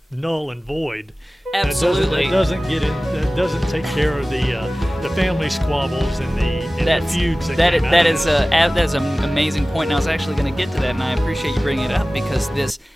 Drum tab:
HH |--------|xoxoxoxo|xoxoxoxo|xoxoxoxo|
SD |--------|--o---o-|--o---o-|--o---o-|
BD |--------|o-o-o-o-|o-o-o-o-|o-o-o-o-|

HH |xoxoxoxo|xoxoxoxo|xoxoxoxo|xoxoxoxo|
SD |--o---o-|--o---o-|--o---o-|--o---o-|
BD |o-o-o-oo|--o-o-o-|o-o-o-o-|o-o-o-o-|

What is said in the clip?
null and void. That doesn't, Absolutely. that doesn't get in. That doesn't take care of the uh, the family squabbles and the and the feuds that that came i- out that of this. a that is an amazing point. point, and I was actually going to get to that, and I appreciate you bringing it up because this